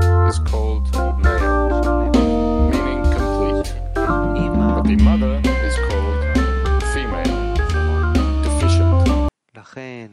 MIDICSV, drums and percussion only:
0, 0, Header, 1, 2, 480
1, 0, Start_track
1, 0, Tempo, 452148
1, 1462, Time_signature, 4, 2, 24, 8
1, 9858, End_track
2, 0, Start_track
2, 0, Title_t, "Drums"
2, 15, Note_on_c, 9, 42, 55
2, 121, Note_off_c, 9, 42, 0
2, 501, Note_on_c, 9, 36, 33
2, 503, Note_on_c, 9, 46, 47
2, 607, Note_off_c, 9, 36, 0
2, 609, Note_off_c, 9, 46, 0
2, 987, Note_on_c, 9, 42, 56
2, 988, Note_on_c, 9, 37, 62
2, 1093, Note_off_c, 9, 42, 0
2, 1095, Note_off_c, 9, 37, 0
2, 1310, Note_on_c, 9, 36, 59
2, 1311, Note_on_c, 9, 46, 42
2, 1417, Note_off_c, 9, 36, 0
2, 1417, Note_off_c, 9, 46, 0
2, 1462, Note_on_c, 9, 36, 32
2, 1462, Note_on_c, 9, 46, 46
2, 1568, Note_off_c, 9, 36, 0
2, 1568, Note_off_c, 9, 46, 0
2, 1939, Note_on_c, 9, 42, 50
2, 2045, Note_off_c, 9, 42, 0
2, 2268, Note_on_c, 9, 51, 72
2, 2269, Note_on_c, 9, 38, 81
2, 2374, Note_off_c, 9, 51, 0
2, 2375, Note_off_c, 9, 38, 0
2, 2750, Note_on_c, 9, 36, 55
2, 2857, Note_off_c, 9, 36, 0
2, 2898, Note_on_c, 9, 42, 52
2, 2899, Note_on_c, 9, 37, 64
2, 2899, Note_on_c, 9, 38, 38
2, 3004, Note_off_c, 9, 42, 0
2, 3005, Note_off_c, 9, 37, 0
2, 3005, Note_off_c, 9, 38, 0
2, 3228, Note_on_c, 9, 36, 57
2, 3229, Note_on_c, 9, 46, 43
2, 3334, Note_off_c, 9, 36, 0
2, 3335, Note_off_c, 9, 46, 0
2, 3378, Note_on_c, 9, 46, 45
2, 3380, Note_on_c, 9, 36, 32
2, 3484, Note_off_c, 9, 46, 0
2, 3487, Note_off_c, 9, 36, 0
2, 3867, Note_on_c, 9, 42, 55
2, 3973, Note_off_c, 9, 42, 0
2, 4196, Note_on_c, 9, 46, 39
2, 4302, Note_off_c, 9, 46, 0
2, 4344, Note_on_c, 9, 47, 47
2, 4450, Note_off_c, 9, 47, 0
2, 4496, Note_on_c, 9, 47, 51
2, 4602, Note_off_c, 9, 47, 0
2, 4656, Note_on_c, 9, 47, 68
2, 4762, Note_off_c, 9, 47, 0
2, 4823, Note_on_c, 9, 48, 69
2, 4929, Note_off_c, 9, 48, 0
2, 4977, Note_on_c, 9, 48, 71
2, 5083, Note_off_c, 9, 48, 0
2, 5147, Note_on_c, 9, 48, 84
2, 5254, Note_off_c, 9, 48, 0
2, 5296, Note_on_c, 9, 49, 64
2, 5299, Note_on_c, 9, 36, 63
2, 5402, Note_off_c, 9, 49, 0
2, 5405, Note_off_c, 9, 36, 0
2, 5777, Note_on_c, 9, 44, 61
2, 5777, Note_on_c, 9, 51, 64
2, 5778, Note_on_c, 9, 36, 17
2, 5778, Note_on_c, 9, 38, 65
2, 5883, Note_off_c, 9, 44, 0
2, 5883, Note_off_c, 9, 51, 0
2, 5884, Note_off_c, 9, 36, 0
2, 5885, Note_off_c, 9, 38, 0
2, 6112, Note_on_c, 9, 51, 42
2, 6218, Note_off_c, 9, 51, 0
2, 6261, Note_on_c, 9, 36, 24
2, 6266, Note_on_c, 9, 51, 53
2, 6367, Note_off_c, 9, 36, 0
2, 6372, Note_off_c, 9, 51, 0
2, 6737, Note_on_c, 9, 36, 23
2, 6742, Note_on_c, 9, 44, 55
2, 6742, Note_on_c, 9, 51, 62
2, 6743, Note_on_c, 9, 38, 69
2, 6843, Note_off_c, 9, 36, 0
2, 6849, Note_off_c, 9, 44, 0
2, 6849, Note_off_c, 9, 51, 0
2, 6850, Note_off_c, 9, 38, 0
2, 7064, Note_on_c, 9, 36, 46
2, 7066, Note_on_c, 9, 51, 45
2, 7170, Note_off_c, 9, 36, 0
2, 7172, Note_off_c, 9, 51, 0
2, 7216, Note_on_c, 9, 36, 22
2, 7221, Note_on_c, 9, 51, 56
2, 7323, Note_off_c, 9, 36, 0
2, 7327, Note_off_c, 9, 51, 0
2, 7694, Note_on_c, 9, 36, 19
2, 7694, Note_on_c, 9, 44, 54
2, 7694, Note_on_c, 9, 51, 68
2, 7696, Note_on_c, 9, 38, 59
2, 7800, Note_off_c, 9, 36, 0
2, 7801, Note_off_c, 9, 44, 0
2, 7801, Note_off_c, 9, 51, 0
2, 7802, Note_off_c, 9, 38, 0
2, 8019, Note_on_c, 9, 36, 43
2, 8020, Note_on_c, 9, 51, 46
2, 8126, Note_off_c, 9, 36, 0
2, 8126, Note_off_c, 9, 51, 0
2, 8168, Note_on_c, 9, 36, 23
2, 8168, Note_on_c, 9, 51, 56
2, 8274, Note_off_c, 9, 51, 0
2, 8275, Note_off_c, 9, 36, 0
2, 8650, Note_on_c, 9, 36, 20
2, 8650, Note_on_c, 9, 44, 52
2, 8650, Note_on_c, 9, 51, 66
2, 8651, Note_on_c, 9, 38, 66
2, 8756, Note_off_c, 9, 44, 0
2, 8756, Note_off_c, 9, 51, 0
2, 8757, Note_off_c, 9, 36, 0
2, 8758, Note_off_c, 9, 38, 0
2, 8978, Note_on_c, 9, 51, 45
2, 9084, Note_off_c, 9, 51, 0
2, 9131, Note_on_c, 9, 36, 20
2, 9132, Note_on_c, 9, 51, 56
2, 9237, Note_off_c, 9, 36, 0
2, 9238, Note_off_c, 9, 51, 0
2, 9613, Note_on_c, 9, 36, 21
2, 9616, Note_on_c, 9, 44, 52
2, 9616, Note_on_c, 9, 51, 65
2, 9617, Note_on_c, 9, 38, 64
2, 9719, Note_off_c, 9, 36, 0
2, 9722, Note_off_c, 9, 44, 0
2, 9722, Note_off_c, 9, 51, 0
2, 9723, Note_off_c, 9, 38, 0
2, 9858, End_track
0, 0, End_of_file